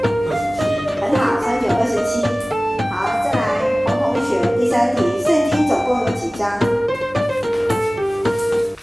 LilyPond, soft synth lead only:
\new Staff \with { instrumentName = "Soft synth lead" } { \time 2/4 \key g \minor \tempo 4 = 110 bes'8 f''8 ees''8 d''8 | c''16 bes'16 a'8 bes'8 ees''8 | d''8 a''8 g''8 f''8 | ees''16 d''16 c''8 d''8 bes'8~ |
bes'8 d''8 d''8 ees''8 | g''4. r8 | bes'8 c''8 d''16 c''16 bes'8 | a'8 g'8 bes'8. r16 | }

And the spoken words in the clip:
二十七。很好，三九二十七。好，再来洪同学第三题，圣经总共有几章？